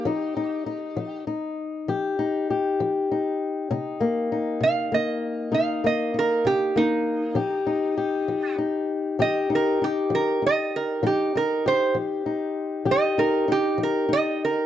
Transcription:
<<
  \new Staff \with { instrumentName = "Resonator guitar played with a steel bar" } { \time 12/8 \key f \dorian \tempo 4. = 65 g'2 r1 | r4. f''8 ees''4 f''8 ees''8 bes'8 g'8 ees'4~ | ees'2 r4 ees''8 bes'8 g'8 bes'8 ees''8 bes'8 | g'8 bes'8 c''8 r4. ees''8 bes'8 g'8 bes'8 ees''8 bes'8 | }
  \new Staff \with { instrumentName = "Steel-string acoustic guitar" } { \time 12/8 \key f \dorian << { ees'8 ees'8 ees'4 ees'4 g'8 ees'8 g'4 ees'4 | ees'8 bes8 ees'4 bes4 ees'8 bes8 ees'4 bes4 | g'8 ees'8 g'4 ees'4 g'8 ees'8 ees'4 ees'4 | ees'8 ees'8 g'4 ees'4 g'8 ees'8 ees'4 ees'4 | } \\ { f4 r8 f4 r8 f4 r8 f4 r8 | c4 r8 c4 r8 c4 r8 c4 r8 | f4 r8 f4 r8 f4 r8 f4 r8 | f4 r8 f4 r8 f4 r8 f4 r8 | } >> }
>>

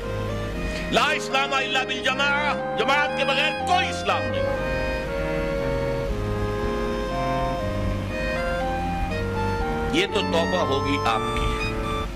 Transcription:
<<
  \new Staff \with { instrumentName = "Violin" } { \time 4/4 \key aes \lydian \tempo 4 = 60 c''16 d''16 ees''8 c''16 f''16 ees''8 ees''16 f''16 g''8 aes''8 g''16 f''16 | ees''16 des''16 ees''8 des''4 c''2 | \key c \dorian ees''16 f''16 g''8 ees''16 a''16 g''8 a''16 bes''16 c'''8 d'''8 ees'''16 d'''16 | }
  \new Staff \with { instrumentName = "Flute" } { \time 4/4 \key aes \lydian bes'8 r8 aes'4 c''2 | c''4 bes'4 aes'4 f''8 ees''8 | \key c \dorian c''4 bes'4 a'2 | }
  \new Staff \with { instrumentName = "Pipe organ" } { \time 4/4 \key aes \lydian <aes ees' c''>1 | <bes ees' bes'>2 <aes ees' c''>2 | \key c \dorian <ees' c''>2 <a d' d''>2 | }
  \new Staff \with { instrumentName = "Pipe organ" } { \clef bass \time 4/4 \key aes \lydian aes,8 f,8 ees,8 d,8 c,8 d,8 ees,8 f,8 | g,8 c8 ees8 c8 aes,8 bes,8 c8 g,8 | \key c \dorian ees,8 f,8 g,8 ees,8 fis,8 g,8 bes,8 a,8 | }
  \new Staff \with { instrumentName = "Cello" } { \clef bass \time 4/4 \key aes \lydian aes,8 f,8 ees,8 d,8 c,8 d,8 ees,8 f,8 | g,8 c8 ees8 c8 aes,8 bes,8 c8 g,8 | \key c \dorian ees,8 f,8 g,8 ees,8 fis,8 g,8 bes,8 a,8 | }
>>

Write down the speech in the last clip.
لا اسلام اللہ بالجماع جماعت کے بغیر کوئی اسلام نہیں۔ یہ تو توبہ ہوگی آپ کی۔